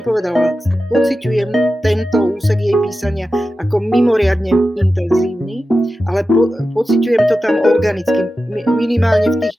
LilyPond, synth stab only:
\new Staff \with { instrumentName = "Synth stab" } { \time 4/4 \key b \major \tempo 4 = 101 << { r8 <b dis' ais'>16 r8. <b dis' ais'>16 r8. <b dis' ais'>16 r8. <b dis' ais'>16 r16 | r8 <b fis' gis'>16 r8. <b fis' gis'>16 r8. <b fis' gis'>16 r8. <b fis' gis'>16 r16 | r8 <ais e' fis'>16 r8. <ais e' fis'>16 r8. <ais e' fis'>16 r8. <ais e' fis'>16 r16 | r8 <dis' ais'>16 <b dis' ais'>16 r8 <b dis' ais'>16 r8. <b dis' ais'>16 r8. <b dis' ais'>16 r16 | } \\ { b,4 fis,4 b,4 fis,4 | gis,4 dis,4 gis,4 dis,4 | fis,4 cis4 fis,4 cis4 | b,4 fis,4 b,4 fis,4 | } >> }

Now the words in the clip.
povedala, pociťujem tento úsek jej písania ako mimoriadne intenzívny, ale po, pociťujem to tam organicky, minimálne v tých